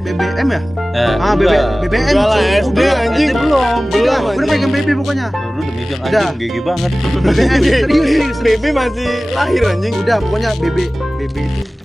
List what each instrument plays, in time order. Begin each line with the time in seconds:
Already playing: upright bass F2, steel pan C5 A5
0.06 nylon-string guitar A#3 D4 F4
0.19 nylon-string guitar A#3 D4 F4, steel pan A#4 G5
0.77 steel pan A4 F5
1.06 upright bass G1, nylon-string guitar A#3 D4 G4, steel pan F4 D5
1.34 steel pan F4 D5
1.41 steel pan D5
1.49 nylon-string guitar A#3 D4 G4, steel pan D5
1.58 steel pan D5
1.64 steel pan D5
1.71 steel pan D5
1.79 steel pan D5
1.87 nylon-string guitar A#3 D4, steel pan D5
1.92 nylon-string guitar G4, steel pan D5
2.03 steel pan D5
2.11 steel pan D5
2.17 upright bass D2, steel pan D5
2.23 steel pan D5
2.32 nylon-string guitar A#3 D4 G4, steel pan D5
2.49 nylon-string guitar A#3 D4 G4
2.77 steel pan G4 D#5
3.06 steel pan A4 F5
3.33 upright bass C2, nylon-string guitar C4 D#4 G4, steel pan A#4 F5, long guiro
3.62 steel pan A#4 G5
3.75 nylon-string guitar C4 D#4 G4
3.91 steel pan D#5 A#5, short guiro
4.18 nylon-string guitar C4 D#4 G4
4.48 upright bass G2, steel pan D#5 A#5, short guiro, long guiro
4.62 nylon-string guitar C4 D#4 G4
4.75 nylon-string guitar C4 D#4 G4
5.05 short guiro
5.34 steel pan C5 A5
5.61 upright bass F2, nylon-string guitar C4 F4 A4, long guiro
6.05 nylon-string guitar C4 F4 A4
6.20 short guiro
6.49 nylon-string guitar C4 F4 C5
6.77 upright bass C2, short guiro, long guiro
6.92 nylon-string guitar C4 F4 A4
7.04 nylon-string guitar C4 F4 A4
7.34 short guiro
7.62 short guiro
7.90 upright bass A#1, nylon-string guitar D4 F4 A#4, steel pan D5, long guiro
8.20 steel pan A#4, short guiro
8.33 nylon-string guitar D4 F4 A#4
8.48 short guiro
8.63 nylon-string guitar D4 F4 A#4
8.76 steel pan C5
9.04 upright bass F2, nylon-string guitar D4 F4 A#4, steel pan D5, long guiro
9.35 steel pan C5
9.48 nylon-string guitar D4 F4 A#4
9.62 upright bass G2, steel pan D5, short guiro
9.92 nylon-string guitar D4 F4 A4, steel pan A#4, short guiro
10.20 upright bass C2, nylon-string guitar C4 E4 G4, steel pan A4, long guiro
10.49 short guiro
10.60 nylon-string guitar C4, steel pan A#4
10.65 nylon-string guitar E4 G4
10.78 short guiro
10.94 nylon-string guitar C4 E4 G4
11.00 steel pan C5
11.35 upright bass C2, nylon-string guitar C4 F4 A4, long guiro